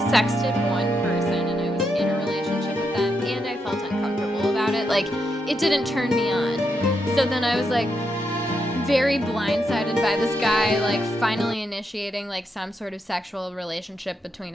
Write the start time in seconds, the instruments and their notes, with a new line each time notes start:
Already playing: nylon-string guitar G#3 C4 D4, string section A#4 D5
0.04 nylon-string guitar A#2, string section C4 G#4, vibraphone G#5
0.30 vibraphone F5
0.54 nylon-string guitar G#3 C4 D4, vibraphone D5
0.79 vibraphone A#4
1.03 nylon-string guitar F3, vibraphone G#4
1.26 nylon-string guitar G#3 C4 D4
1.80 nylon-string guitar D5
1.97 nylon-string guitar D#3 G3 A#3 D4, violin section D4, vibraphone A#4 D5, string section D5 G5
2.01 vibraphone G5
2.27 nylon-string guitar A#4
2.46 nylon-string guitar G3 A#3 D4
2.76 nylon-string guitar A#4
2.94 nylon-string guitar A#2 G4
3.19 nylon-string guitar C#4 F#4 G#4 B4
3.42 violin section C#4, vibraphone B4 G#5, string section B4 G#5
3.67 nylon-string guitar C4 A#4
3.72 nylon-string guitar G#4
3.87 nylon-string guitar G#3, vibraphone C4 A#4
3.91 violin section C4, string section C4 A#4 G5, vibraphone G5
4.18 nylon-string guitar G#4
4.39 nylon-string guitar C4 A#4
4.43 nylon-string guitar G4
4.67 nylon-string guitar G#4
4.88 nylon-string guitar D#3
5.08 vibraphone C4 A#4 G5, nylon-string guitar C4
5.12 nylon-string guitar A#4
5.60 nylon-string guitar D#3 A#3 G4
5.80 nylon-string guitar C3, vibraphone C4 A#4, violin section D#4
5.85 string section A#3 A#4 D5, vibraphone D5
6.11 nylon-string guitar A#4
6.31 nylon-string guitar D#3 A#3
6.58 nylon-string guitar D5
6.80 nylon-string guitar G2 C5
7.04 nylon-string guitar D#3 A#3 A#4
7.52 nylon-string guitar F3 G#3 D#4 G#4
7.74 nylon-string guitar A#2, vibraphone D#4 G#4 A#4, violin section F4, string section G#5
7.79 vibraphone F5
8.48 nylon-string guitar F3 G#3 D#4
8.73 nylon-string guitar F2
9.21 nylon-string guitar F3 G#3 D#4
9.48 nylon-string guitar D5
9.67 nylon-string guitar D#3 A#3 D4 G4, violin section G4, vibraphone A#4 D5, string section D5 G5
9.72 vibraphone G5
9.96 nylon-string guitar A#4
10.17 nylon-string guitar A#3 D4 G4
10.44 nylon-string guitar A#4
10.64 nylon-string guitar A#2
10.70 nylon-string guitar G4
10.88 nylon-string guitar A#3 D4 G4
10.93 nylon-string guitar F4
11.37 nylon-string guitar A#3 D#4 F4 G#4